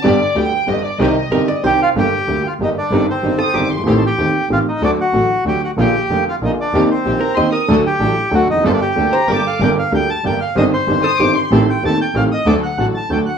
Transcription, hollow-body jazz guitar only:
X:1
M:3/4
L:1/16
Q:1/4=188
K:Cm
V:1 name="Hollow-body jazz guitar"
z12 | z4 B2 d2 c4 | [K:Gm] z12 | z6 A2 G4- |
G z8 z3 | z12 | z12 | z6 B2 e2 B2 |
z12 | z6 c2 B A3 | z12 | z6 A2 G4- |
G z8 z3 | z12 |]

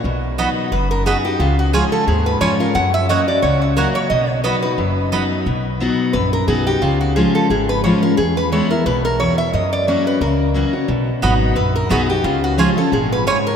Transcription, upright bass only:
X:1
M:4/4
L:1/8
Q:"Swing" 1/4=177
K:B
V:1 name="Upright bass" clef=bass
B,,,4 F,,,4 | C,,4 D,,2 ^E,,2 | F,,4 C,,4 | B,,,4 F,,,4 |
B,,,4 A,,,2 B,,,2 | C,,4 G,,,4 | E,,4 B,,,4 | F,,4 C,,4 |
B,,,2 G,,,2 A,,,2 B,,,2 | C,,4 G,,,4 |]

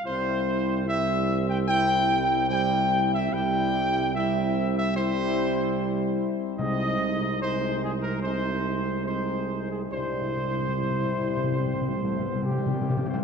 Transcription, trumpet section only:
X:1
M:4/4
L:1/16
Q:1/4=73
K:C
V:1 name="Trumpet section"
c4 e3 g g4 g3 e | g4 e3 e c6 z2 | _e4 c2 _A _B c4 c3 A | c12 G3 c |]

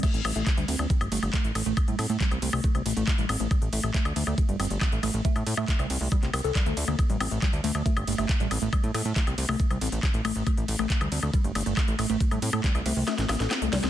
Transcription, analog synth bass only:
X:1
M:4/4
L:1/16
Q:1/4=138
K:Gmix
V:1 name="Analog synth bass" clef=bass
z A,,, A,,, A,,, z D,, D,, D,, z G,,, G,,, G,,, z A,,, A,,, A,,, | z A,, A,, A,, z C,, C,, C,, z C,, A,,, A,,, z A,,, A,,, A,,, | z A,,, A,,, A,,, z D,, D,, D,, z G,,, G,,, G,,, z A,,, A,,, A,,, | z A,, A,, A,, z C,, C,, C,, z C,, C,, C,, z D,, D,, D,, |
z A,,, A,,, A,,, z D,, D,, D,, z G,,, G,,, G,,, z A,,, A,,, A,,, | z A,, A,, A,, z C,, C,, C,, z C,, A,,, A,,, z A,,, A,,, A,,, | z A,,, A,,, A,,, z D,, D,, D,, z G,,, G,,, G,,, z A,,, A,,, A,,, | z A,, A,, A,, z C,, C,, C,, z A,,, A,,, A,,, z C,, C,, C,, |]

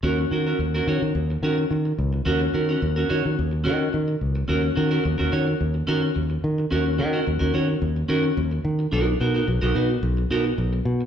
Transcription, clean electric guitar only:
X:1
M:4/4
L:1/16
Q:1/4=108
K:Ebm
V:1 name="Clean electric guitar"
[DGB] z [DGB] [DGB] z [DGB] [DGd] z3 [DGB] z4 z | [DGB] z [DGB] [DGB] z [DGB] [DGd] z3 [DGB] z4 z | [DGB] z [DGB] [DGB] z [DGB] [DGd] z3 [DGB] z4 z | [DGB] z [DGB] [DGB] z [DGB] [DGd] z3 [DGB] z4 z |
[^D^F^A] z [DFA] [DFA] z [DFA] [DF=B] z3 [DFA] z4 z |]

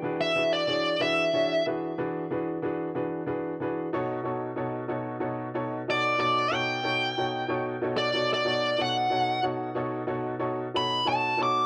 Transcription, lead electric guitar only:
X:1
M:12/8
L:1/16
Q:3/8=62
K:Bdor
V:1 name="Lead electric guitar"
=g e2 d3 e4 z12 z2 | z12 d2 d2 =g8- | =g d2 d3 f4 z8 b2 a2 d'2 |]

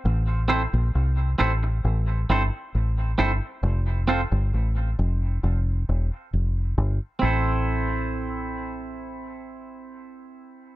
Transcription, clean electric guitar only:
X:1
M:4/4
L:1/8
Q:1/4=67
K:Am
V:1 name="Clean electric guitar"
z [CEAc] z [CEAc] z [CEAc] z [CEAc] | z [CFAc] z6 | [CEAc]8 |]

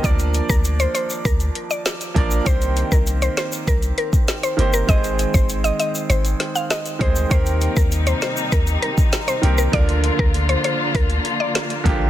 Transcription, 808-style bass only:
X:1
M:4/4
L:1/16
Q:1/4=99
K:Bbmix
V:1 name="808-style bass" clef=bass
D,,3 D,,3 z2 D,,2 z4 B,,,2 | C,,3 C,,3 z2 C,,2 z4 G,,,2 | A,,,3 A,,,3 z2 A,,,2 z4 D,,2 | E,,3 E,,3 z2 E,,2 z4 C,,2 |
D,,3 D,,3 z2 D,,2 z4 B,,,2 |]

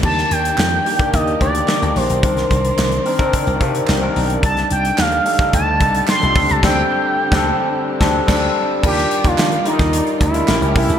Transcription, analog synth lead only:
X:1
M:4/4
L:1/16
Q:1/4=109
K:Eblyd
V:1 name="Analog synth lead"
a2 g6 e2 d4 c2- | c12- c2 z2 | a2 g2 f4 a4 c'3 a | g12 z4 |
G3 F3 E4 =E4 E2 |]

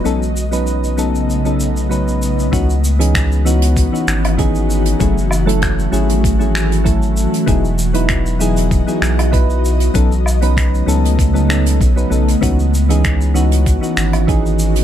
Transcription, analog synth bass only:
X:1
M:4/4
L:1/8
Q:"Swing 16ths" 1/4=97
K:C#m
V:1 name="Analog synth bass" clef=bass
B,,,8 | C,,4 z G,,,3 | F,,,3 G,,,4 z | E,,,4 z B,,,3 |
B,,,3 C,,3 B,,, B,,, | C,,4 z G,,,3 |]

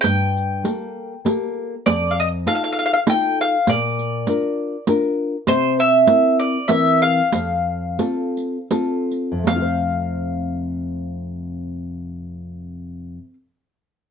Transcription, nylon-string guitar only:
X:1
M:3/4
L:1/8
Q:"Swing" 1/4=97
K:F
V:1 name="Nylon-string guitar"
G,,2 [B,GA]2 [B,GA]2 | F,,2 [_EFA]2 [EFA]2 | B,,2 [DFB]2 [DFB]2 | C,2 [CEB]2 [E,CB]2 |
F,,2 [CFA]2 [CFA]2 | [F,,C,A,CFc]6- | [F,,C,A,CFc]6 |]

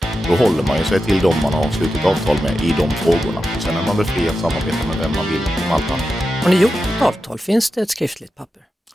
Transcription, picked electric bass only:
X:1
M:4/4
L:1/16
Q:1/4=141
K:Aphr
V:1 name="Picked electric bass" clef=bass
A,,, A,,, E,,2 A,,,2 C,, A,,, A,,,2 C,, A,,, B,,, A,,, A,,, A,,, | A,,, A,,, ^D,,2 A,,, =D,, A,,, A,,, A,,, A,,, A,,, B,,, A,,, A,,, A,,,2 | A,,, A,,, E,,2 A,,,2 C,, A,,, A,,,2 C,, A,,, B,,, A,,, A,,, A,,, | G,,3 E,, F,,2 A,,, C,, ^D,, B,,, C,,2 G,,2 E,, F,, |
A,,,2 z12 z2 |]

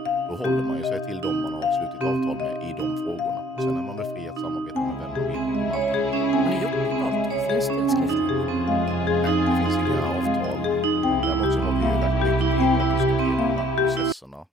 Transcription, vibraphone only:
X:1
M:4/4
L:1/8
Q:1/4=153
K:Cphr
V:1 name="Vibraphone"
z2 C z3 E z | z2 C z3 E z | z2 C z3 E z | z3 C z d z D |
z3 C z d z D | z E z C z e z E | z E z C z e z E | z =E z C z =e z E |
z =E z C z =e z E |]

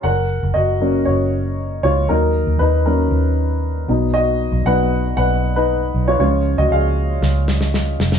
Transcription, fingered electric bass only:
X:1
M:4/4
L:1/16
Q:1/4=117
K:F#
V:1 name="Fingered electric bass" clef=bass
F,,,3 F,,, F,,,4 F,,,6 C,,2 | D,,3 D,, D,,4 D,,6 B,,,2- | B,,,3 B,,, B,,,4 B,,,6 B,,,2 | C,,3 C,, C,,4 C,,6 E,,,2 |]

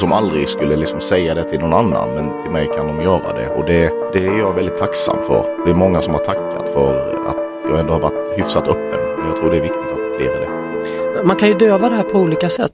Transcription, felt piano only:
X:1
M:4/4
L:1/16
Q:1/4=58
K:Gdor
V:1 name="Felt piano"
G,, B, d D d D B, d D, B, d D d D B, d | F,, A, d E d E A, d F,, A, d E d E A, d | A,,, A, c E c E A, c E,, A, c E c E A, c |]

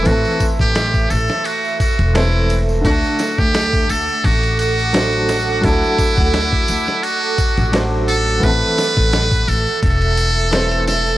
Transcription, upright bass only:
X:1
M:4/4
L:1/16
Q:"Swing 16ths" 1/4=86
K:Ador
V:1 name="Upright bass" clef=bass
A,,, z2 A,,,3 A,,, z4 E,,,4- E,,, | D,, z2 D,,3 D,, z A,,,8 | D,, z2 D,,3 D,, z4 A,,,4- A,,, | A,,, z2 A,,,3 A,,, z E,,,8 |]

